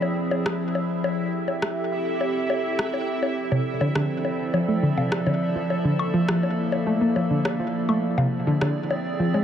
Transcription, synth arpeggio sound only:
3.52 3.60 C3 medium
3.81 3.89 D3 loud
3.95 4.07 D3 loud
4.54 4.66 F3 medium
4.68 4.76 A3 medium
4.83 4.91 D3 medium
4.97 5.05 C3 medium
5.27 5.31 D3 medium
5.56 5.64 F3 medium
5.85 5.93 D3 medium
6.14 6.22 F3 loud
6.28 6.40 F3 loud
6.87 6.99 A3 medium
7.01 7.09 A#3 medium
7.16 7.24 F3 medium
7.30 7.38 D3 medium
7.60 7.64 F3 medium
7.89 7.97 A3 medium
8.18 8.26 C3 loud
8.47 8.55 D3 loud
8.61 8.73 D3 loud
9.20 9.32 F3 medium
9.34 9.42 G#3 medium

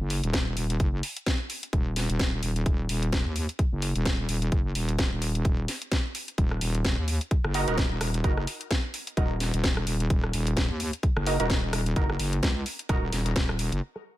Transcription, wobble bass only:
0.00 0.21 F#1 medium
0.24 0.55 D#1 loud
0.57 0.78 D#1 loud
0.80 1.02 F#1 medium
1.73 2.07 D#1 loud
2.10 2.41 D#1 loud
2.43 2.64 D#1 loud
2.66 2.88 D#1 medium
2.89 3.24 D#1 loud
3.26 3.47 D#2 loud
3.72 3.94 F#1 loud
3.96 4.27 D#1 loud
4.29 4.50 D#1 loud
4.52 4.74 F#1 loud
4.75 5.10 D#1 loud
5.12 5.43 D#1 loud
5.45 5.67 D#1 medium
6.38 6.60 D#1 medium
6.61 6.96 D#1 loud
6.98 7.19 D#2 loud
7.44 7.66 F#1 medium
7.68 7.99 D#1 loud
8.01 8.23 D#1 loud
8.24 8.46 F#1 loud
9.17 9.52 D#1 medium
9.54 9.85 D#1 loud
9.87 10.09 D#1 loud
10.10 10.32 D#1 loud
10.33 10.68 D#1 medium
10.70 10.91 D#2 loud
11.17 11.38 F#1 loud
11.40 11.71 D#1 loud
11.73 11.95 D#1 loud
11.96 12.18 F#1 medium
12.19 12.41 F#1 loud
12.43 12.64 C#2 loud
12.89 13.11 D#1 medium
13.13 13.34 D#1 loud
13.36 13.70 D#1 loud
13.72 13.81 F#1 loud

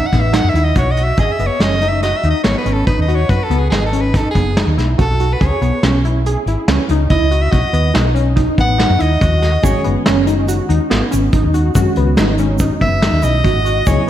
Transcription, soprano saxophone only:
0.06 0.22 F#5 medium
0.20 0.36 E5 medium
0.35 0.51 F#5 medium
0.49 0.66 E5 medium
0.65 0.77 D#5 medium
0.78 0.93 C#5 medium
0.91 1.05 D#5 medium
1.04 1.18 E5 medium
1.20 1.34 D#5 medium
1.32 1.48 E5 medium
1.47 1.63 C#5 medium
1.61 1.90 D#5 medium
1.89 2.02 E5 medium
2.03 2.18 D#5 medium
2.17 2.30 E5 medium
2.30 2.43 D#5 medium
2.44 2.57 C#5 medium
2.58 2.74 B4 medium
2.73 2.86 A4 medium
2.87 3.00 B4 medium
3.02 3.17 D#5 medium
3.15 3.31 C#5 medium
3.30 3.45 B4 medium
3.44 3.60 A4 medium
3.58 3.70 G#4 medium
3.70 3.84 G#4 medium
3.86 4.02 A4 medium
4.01 4.18 B4 medium
4.17 4.30 A4 medium
4.31 4.69 G#4 medium
5.01 5.35 A4 medium
5.33 5.47 B4 medium
5.46 5.86 C#5 medium
7.10 7.43 D#5 medium
7.42 7.53 E5 medium
7.51 7.94 D#5 medium
8.60 9.02 F#5 medium
9.01 9.66 D#5 medium
9.65 9.86 C#5 medium
12.81 13.26 E5 medium
13.24 13.89 D#5 loud
13.87 14.09 C#5 medium

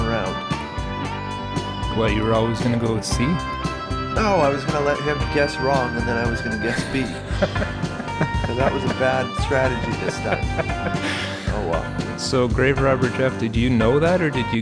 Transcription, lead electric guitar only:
0.00 0.53 D5 medium
0.53 1.00 B4 medium
1.06 2.57 B4 medium
3.12 3.60 C5 medium
3.63 4.12 E5 loud
4.17 4.43 F#5 medium
4.44 4.70 E5 medium
4.71 4.96 C5 medium
4.95 5.22 D5 medium
5.22 6.74 G5 medium
8.08 8.84 A#4 medium
8.87 9.37 D5 medium
9.39 9.63 A#4 medium
9.64 9.90 A#4 medium
9.92 10.67 G4 medium
10.71 10.95 F4 medium
10.96 11.20 D4 loud
14.35 14.55 A#4 medium

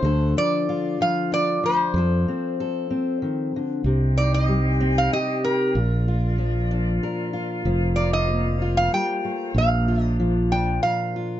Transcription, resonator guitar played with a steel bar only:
0.00 0.33 C5 medium
0.38 1.01 D5 medium
1.02 1.33 F5 medium
1.34 1.65 D5 medium
1.66 3.51 C5 medium
4.17 4.34 D5 medium
4.34 4.98 D#5 medium
4.98 5.13 F5 medium
5.13 5.42 D#5 medium
5.44 6.67 A#4 medium
7.96 8.13 D5 medium
8.13 8.77 D#5 medium
8.77 8.93 F5 medium
8.94 9.58 G5 medium
9.58 10.03 F5 medium
10.03 10.17 D#5 medium
10.52 10.82 G5 medium
10.83 11.27 F5 medium

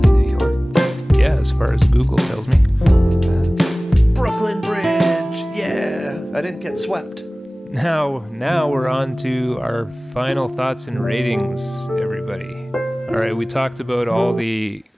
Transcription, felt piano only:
0.05 0.41 G4 medium
0.41 0.49 A#4 medium
0.76 0.83 C5 loud
1.11 1.77 G4 medium
5.69 6.72 G4 medium
6.69 6.75 G#4 medium
6.75 8.12 A4 medium
10.28 11.37 F4 medium
11.33 11.91 G4 medium
11.89 12.77 A4 loud
12.74 13.11 C5 loud
13.10 14.12 F4 medium
14.16 14.41 G4 medium

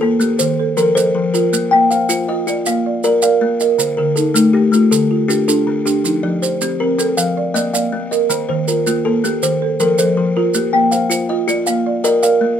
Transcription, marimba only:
0.00 0.40 A#3 medium
0.00 0.40 F4 medium
0.22 0.78 G4 medium
0.40 0.59 D#3 medium
0.59 0.77 A4 medium
0.79 0.96 A4 medium
0.97 1.34 F3 medium
0.97 1.53 A4 medium
1.34 1.72 F4 medium
1.73 2.10 A#3 medium
1.92 2.10 C5 medium
2.11 2.67 C5 medium
2.29 2.66 F4 medium
2.48 2.85 D5 medium
2.67 3.04 A#3 medium
2.86 3.03 D5 medium
3.04 3.22 D5 medium
3.23 3.60 A#4 medium
3.23 3.80 D5 medium
3.61 3.98 A#4 medium
3.98 4.36 D3 medium
4.17 4.34 D#4 medium
4.35 4.92 D#4 medium
4.55 4.92 A3 medium
4.74 5.10 F4 medium
4.92 5.30 D3 medium
5.11 5.29 F4 medium
5.30 5.47 F4 medium
5.48 5.85 D4 medium
5.48 6.05 F4 medium
5.86 6.24 D4 medium
6.05 6.43 D#4 medium
6.23 6.61 F3 medium
6.43 6.60 G4 medium
6.61 7.18 G4 medium
6.80 7.18 C4 medium
7.00 7.56 A4 medium
7.18 7.36 F3 medium
7.37 7.55 D5 medium
7.56 7.73 D5 medium
7.74 8.12 A#3 medium
7.74 8.30 D5 medium
8.12 8.49 A#4 medium
8.50 8.87 D#3 medium
8.68 8.86 F4 medium
8.87 9.43 F4 medium
9.06 9.43 A#3 medium
9.24 9.80 G4 medium
9.43 9.62 D#3 medium
9.62 9.80 A4 medium
9.81 9.98 A4 medium
9.99 10.37 F3 medium
9.99 10.55 A4 medium
10.37 10.74 F4 medium
10.55 10.92 G4 medium
10.74 11.11 A#3 medium
10.93 11.10 C5 medium
11.11 11.67 C5 medium
11.30 11.67 F4 medium
11.49 11.85 D5 medium
11.67 12.05 A#3 medium
11.86 12.04 D5 medium
12.05 12.22 D5 medium
12.23 12.60 A#4 medium
12.23 12.60 D5 medium

